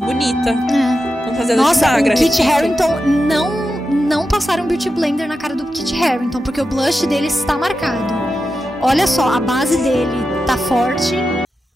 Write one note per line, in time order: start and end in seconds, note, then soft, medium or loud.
0.00 1.77 E2 soft
0.00 0.99 B3 soft
0.00 2.89 B3 soft
0.00 0.99 E4 soft
0.00 1.00 G4 soft
0.00 0.69 G5 medium
0.68 1.73 E5 medium
1.04 1.71 B3 soft
1.04 1.71 E4 soft
1.04 1.71 G4 soft
1.74 2.11 C2 soft
1.74 2.90 E5 medium
2.12 2.84 B3 soft
2.12 2.84 E4 soft
2.12 2.85 G4 soft
2.88 3.28 D2 soft
2.88 4.12 F#3 soft
2.88 3.71 D5 medium
3.29 4.09 A3 soft
3.29 4.09 C4 soft
3.29 4.09 F#4 soft
3.69 4.12 A4 soft
4.12 4.54 G2 soft
4.12 5.26 B3 soft
4.12 6.16 G4 soft
4.55 5.74 G3 soft
4.55 5.74 B3 soft
4.55 5.75 G4 soft
5.37 5.79 E4 soft
5.78 6.56 G3 soft
5.78 6.56 B3 soft
5.78 6.20 D4 soft
5.78 6.56 G4 soft
6.19 6.59 C4 soft
6.58 6.97 G2 soft
6.58 7.83 B3 soft
6.58 8.85 D4 soft
6.58 7.82 B4 medium
6.99 7.78 G3 soft
6.99 7.78 D4 soft
6.99 7.78 G4 soft
7.80 8.19 B1 soft
7.80 8.55 E4 medium
7.80 8.55 E5 medium
8.20 8.85 G3 soft
8.20 8.85 D4 soft
8.20 8.86 G4 soft
8.53 8.87 D4 soft
8.53 8.88 D5 soft
8.88 9.23 C2 soft
8.88 9.39 C4 soft
8.88 9.96 E4 soft
8.88 9.44 C5 medium
9.25 9.91 G3 soft
9.25 9.91 E4 soft
9.25 9.91 A4 soft
9.40 9.57 B3 soft
9.40 9.62 B4 soft
9.57 9.76 C4 soft
9.57 9.79 C5 medium
9.75 9.92 E4 soft
9.75 9.94 E5 medium
9.92 10.28 D2 soft
9.92 10.95 D4 soft
9.92 10.30 F#4 soft
9.92 10.97 D5 medium
10.28 10.92 F#3 soft
10.28 10.92 D4 soft
10.28 10.64 G4 soft
10.28 10.92 C5 soft
10.62 10.95 F#4 soft
10.93 11.28 E2 soft
10.93 11.45 E4 medium
10.93 11.45 F#4 medium
10.93 11.45 F#5 medium
11.29 11.45 G3 soft
11.29 11.45 D4 soft
11.29 11.45 B4 soft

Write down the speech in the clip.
bonita. É. Fantasiada de Nossa, magra. o Kit repito. Harington não, não passaram Beauty Blender na cara do Kit Harington, porque o blush dele está marcado. Olha só, a base dele tá forte.